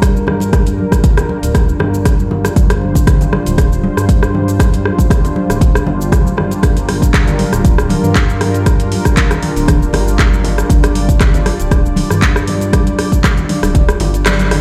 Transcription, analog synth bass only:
Already playing: G2
1.43 D1
1.80 G1
2.56 G1
3.46 D1
3.97 G2
5.49 D1
5.87 G1
6.12 D1
6.26 D2
6.38 G1
6.63 G1
7.53 D1
8.04 G2
9.56 D1
9.93 G1
10.70 G1
11.60 D1
12.11 G2
13.63 D1
14.00 G1

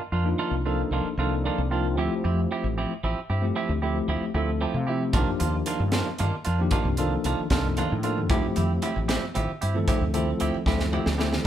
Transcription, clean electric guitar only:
0.12 A#3 D4 F4
0.38 D#3 A#3 D4 F4
0.66 A#3 D4 F4
0.92 D#3 A#3 D4 F4
1.19 D#3 A#3 D4 F4
1.46 D#3 A#3 D4 F4
1.71 A#3 D4 F4
1.98 F3 C4 E4 G4
2.24 C4 E4 G4
2.51 F3 C4 E4 G4
2.78 F3 C4 E4 G4
3.03 F3 C4 E4 G4
3.30 C4 E4 G4
3.56 F3 C4 E4 G4
3.82 C4 E4 G4
4.08 F3 C4 E4 G4
4.34 F3 C4 E4 G4
4.61 F3 C4 E4 G4
4.87 C4 E4 G4
5.13 D#3 A#3 D4 F4
5.40 A#3 D4 F4
5.66 D#3 A#3 D4 F4
5.93 D#3 A#3 D4 F4
6.19 D#3 A#3 D4 F4
6.45 A#3 D4 F4
6.72 D#3 A#3 D4 F4
6.98 A#3 D4 F4
7.25 D#3 A#3 D4 F4
7.51 D#3 A#3 D4 F4
7.77 D#3 A#3 D4 F4
8.04 A#3 D4 F4
8.30 F3 C4 E4 G4
8.56 C4 E4 G4
8.82 F3 C4 E4 G4
9.08 F3 C4 E4 G4
9.35 F3 C4 E4 G4
9.61 C4 E4 G4
9.88 F3 C4 E4 G4
10.14 C4 E4 G4
10.40 F3 C4 E4 G4
10.67 F3 C4 E4 G4
10.93 F3 C4 E4 G4
11.18 C4 E4 G4

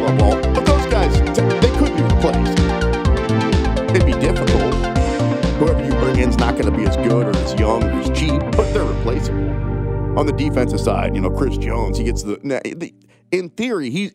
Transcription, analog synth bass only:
0.08 C3
0.19 C2
0.43 C2
0.67 C2
0.91 A#1
1.38 A#2
1.74 A#1
1.98 A#2
2.10 A#1
2.34 A#1
2.58 A#1
2.82 A#1
3.05 A1
3.29 A2
3.65 A1
3.88 A2
4.00 F1
4.24 F1
4.48 F1
4.72 F1
4.96 A#1
5.20 A#2
5.43 A#1
5.67 A#1
5.91 A#1
6.14 A#1
6.27 A#1
6.38 C2
6.62 D2
6.86 C2
7.10 C3
7.34 C2
7.58 C2
7.81 C2
8.05 C2
8.17 C2
8.29 D2
8.53 G1

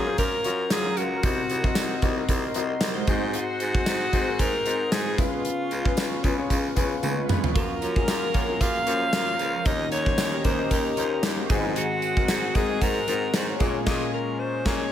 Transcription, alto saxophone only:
Already playing: G#4
0.19 A#4
0.72 G#4
0.98 F#4
3.35 F#4
4.40 A#4
4.92 G#4
5.19 F4
7.57 A#4
8.62 F5
9.66 D#5
9.92 C#5
10.45 C5
10.71 A#4
11.78 F#4
12.56 G#4
12.82 A#4
13.88 G#4
14.14 A#4
14.39 C5
14.66 C#5

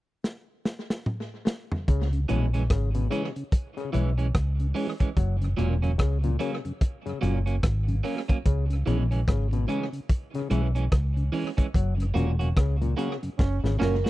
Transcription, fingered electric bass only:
1.89 C#2
2.30 A#1
2.70 G#1
3.95 B1
4.35 C#2
5.17 F#1
5.59 E1
6.00 C#2
7.23 F#1
7.64 G#1
8.46 C#2
8.87 A#1
9.28 G#1
10.51 B1
10.92 C#2
11.75 F#1
12.15 E1
12.57 C#2
13.40 F#1
13.64 G#1
13.81 F#1

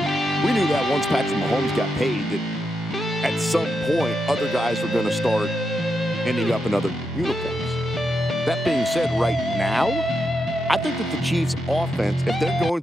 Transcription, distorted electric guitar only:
0.02 G2 D3 G3 B3 D4
0.38 G3 B3 D4
0.75 D3 G3 B3 D4
1.10 G2 D3 G3 B3 D4
1.46 D3 G3 B3 D4
2.18 A2 E3 A3
2.54 A2 E3
2.90 A2 E3
3.27 A2 E3
3.63 A2 E3
4.00 A2 E3
4.35 A2 E3 A3
4.71 A2 E3
5.07 A2 E3
5.44 A2 E3
5.79 A2 E3
6.14 A2 E3
6.50 E2 B2 E3
6.89 E2 B2
7.24 E2 B2
7.60 E2 B2
7.94 E2 B2
8.30 E2 B2
8.66 E2 B2 E3
9.04 E2 B2
9.39 E2 B2
9.74 E2 B2
10.09 E2 B2
10.47 E2 B2
10.83 F2 C3 F3
11.19 F2 C3
11.56 F2 C3
11.93 F2 C3
12.28 F2 C3
12.63 F2 C3

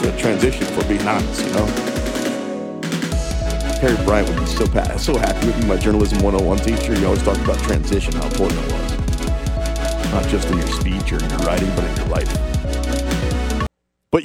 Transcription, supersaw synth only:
0.04 B3 D#4 F#4 A4 D#5
0.23 B3 D#4 F#4 A4 F#5
0.33 B3 D#4 F#4 A4 F#5
0.81 B3 F#4 A4 D#5
1.00 B3 D#4 F#4 A4 F#5
1.10 B3 D#4 F#4 A4 F#5
1.58 B3 D#4 F#4 G#4 D#5
1.77 B3 D#4 F#4 G#4 F#5
1.87 B3 D#4 F#4 G#4 F#5
1.96 B3 D#4 F#4 G#4 D#5
2.16 B3 D#4 F#4 G#4 F#5
2.26 B3 D#4 F#4 G#4 F#5
3.12 C#4 E4 G#4 A4 E5
3.31 C#4 E4 G#4 A4 F#5
3.41 C#4 E4 G#4 A4 F#5
3.99 C#4 E4 G#4 A4 E5
4.08 C#4 E4 G#4 A4 F#5
4.37 C#4 E4 G#4 A4 E5
4.76 C#4 E4 F#4 A4 F#5
4.85 C#4 E4 F#4 A4 E5
4.95 C#4 E4 F#4 A4 F#5
5.42 C#4 E4 F#4 E5
5.62 C#4 E4 F#4 A4 F#5
5.81 C#4 E4 F#4 A4 G#5
6.19 B3 D#4 F#4 A4 D#5
6.39 B3 D#4 F#4 A4 F#5
6.49 B3 D#4 F#4 A4 F#5
7.07 B3 D#4 F#4 A4 D#5
7.16 B3 D#4 F#4 A4 F#5
7.45 B3 D#4 F#4 A4 D#5
7.83 B3 C#4 E4 G#4 E5
7.93 B3 C#4 E4 G#4 C#5
8.03 B3 C#4 E4 G#4 E5
8.50 B3 C#4 E4 G#4 C#5
8.69 B3 C#4 E4 G#4 E5
8.89 B3 C#4 E4 G#4 F#5
9.27 C#4 E4 G#4 A4 E5
9.46 C#4 E4 G#4 A4 F#5
9.56 C#4 E4 G#4 A4 F#5
10.14 C#4 E4 G#4 A4 E5
10.23 C#4 E4 G#4 A4 F#5
10.53 C#4 E4 G#4 A4 E5
10.91 C#4 E4 F#4 A4 F#5
11.00 C#4 E4 F#4 A4 E5
11.10 C#4 E4 F#4 A4 F#5
11.58 E4 F#4 A4 E5
11.77 C#4 E4 F#4 A4 F#5
11.96 C#4 E4 F#4 A4 G#5
12.35 B3 D#4
12.54 B3 D#4 F#4 A4 F#5
12.64 B3 D#4 F#4 A4 F#5
13.22 B3 D#4 F#4 A4 D#5
13.31 B3 D#4 F#4 A4 F#5
13.60 B3 D#4 F#4 A4 D#5

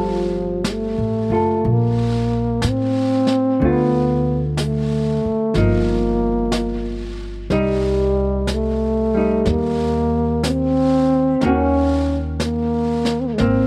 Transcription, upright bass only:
Already playing: G1
0.98 A1
1.30 F#1
1.65 A#1
2.64 A2
3.61 D2
5.25 muted upright bass stroke
5.55 G1
7.50 C2
9.46 D#2
11.43 D#2
13.40 G#1

